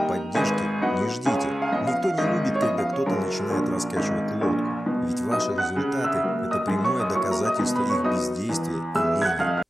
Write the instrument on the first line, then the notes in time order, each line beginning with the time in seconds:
upright piano
Already playing: G3 A#3 D#4 D#5 G5 A#5
0.35 G#1 G#2 B4 D#5 G#5
0.81 F#3 B3 D#4 B4 D#5 F#5
1.25 C#2 C#3 C#5 F5 G#5
1.62 F5
1.72 F3 B3 C#4 D#5
1.87 F5
2.04 F5
2.18 G#1 G#2 D#5
2.55 C#5
2.62 F3 B3 C#4 D#5
2.78 F5
2.93 C#5
3.06 F#1 F#2 C#4 F#4 A#4
3.50 A#1 A#2
3.96 G#1 G#2
4.41 A#1 A#2
4.86 B2
5.31 F#3 B3 D#4 D#5 D#6
5.58 F#5 F#6
5.76 C#3
6.05 E5 E6
6.23 F#3 A#3 F#4
6.51 D#5 D#6
6.68 F#2
6.84 C#5 C#6
7.00 D#5 D#6
7.14 F#3 A#3 E4 C#5 C#6
7.31 A#4 A#5
7.45 D#5 D#6
7.59 B2
7.76 B4 B5
7.90 C#5 C#6
8.04 F#3 B3 D#4 D#5 D#6
8.49 E2
8.94 E3 B3 G#4 E5 E6
9.22 F#6 G#6
9.26 F#5
9.39 F2 F5 F6
9.57 F5 F6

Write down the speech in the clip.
Поддержки не ждите. Никто не любит, когда кто-то начинает раскачивать лодку. Ведь ваши результаты– это прямое доказательство их бездействия и лени.